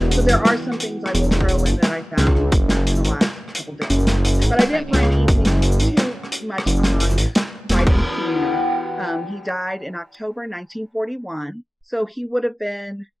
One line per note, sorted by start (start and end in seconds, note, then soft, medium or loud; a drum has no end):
0.00 0.29 E1 loud
0.00 3.54 E4 loud
0.00 3.34 B4 medium
0.00 2.52 F#5 medium
0.00 2.52 G5 medium
0.11 closed hi-hat loud
0.20 shaker medium
0.28 0.36 G1 medium
0.28 closed hi-hat medium
0.45 cross-stick medium
0.45 snare loud
0.45 closed hi-hat medium
0.72 cross-stick soft
0.80 closed hi-hat medium
1.06 cross-stick medium
1.14 1.68 E1 loud
1.14 closed hi-hat medium
1.23 shaker medium
1.31 snare medium
1.31 closed hi-hat medium
1.41 kick medium
1.49 closed hi-hat medium
1.58 shaker medium
1.66 1.74 G1 medium
1.66 closed hi-hat medium
1.83 snare loud
1.83 closed hi-hat medium
2.17 2.34 C#2 loud
2.17 snare medium
2.17 closed hi-hat medium
2.27 kick medium
2.27 cross-stick medium
2.35 2.51 C#2 medium
2.35 cross-stick soft
2.52 3.05 F#1 loud
2.52 7.87 F#4 medium
2.52 kick loud
2.52 closed hi-hat medium
2.69 snare medium
2.69 closed hi-hat medium
2.87 7.87 C#5 medium
2.87 closed hi-hat medium
2.92 7.87 F#5 medium
2.92 shaker medium
3.04 3.12 A1 medium
3.04 closed hi-hat medium
3.18 7.87 A5 medium
3.18 cross-stick medium
3.18 snare loud
3.18 closed hi-hat medium
3.48 cross-stick soft
3.55 closed hi-hat medium
3.82 cross-stick medium
3.90 4.44 F#1 loud
3.90 closed hi-hat medium
3.99 shaker medium
4.07 snare medium
4.07 closed hi-hat medium
4.25 closed hi-hat medium
4.34 shaker medium
4.42 4.50 A1 medium
4.42 closed hi-hat medium
4.59 snare loud
4.59 closed hi-hat medium
4.93 5.10 C#2 loud
4.93 snare medium
4.93 closed hi-hat medium
5.03 cross-stick medium
5.11 5.27 C#2 medium
5.11 cross-stick soft
5.28 5.82 F#1 loud
5.28 kick loud
5.28 closed hi-hat medium
5.45 snare medium
5.45 closed hi-hat medium
5.62 closed hi-hat medium
5.72 shaker medium
5.80 5.88 A1 medium
5.80 closed hi-hat medium
5.97 cross-stick medium
5.97 snare loud
5.97 closed hi-hat medium
6.23 cross-stick soft
6.32 closed hi-hat medium
6.58 cross-stick medium
6.66 7.19 F#1 loud
6.66 closed hi-hat medium
6.75 shaker medium
6.83 snare medium
6.83 closed hi-hat medium
7.00 closed hi-hat medium
7.10 cross-stick soft
7.10 shaker medium
7.18 7.26 A1 medium
7.18 closed hi-hat medium
7.35 snare loud
7.35 closed hi-hat medium
7.69 7.86 E1 medium
7.69 snare medium
7.69 closed hi-hat medium
7.79 cross-stick medium
7.87 8.03 E1 loud
7.87 9.21 E4 medium
7.87 kick loud
7.87 crash medium
7.92 9.21 B4 medium
8.15 9.38 F#5 medium
8.20 9.38 G5 medium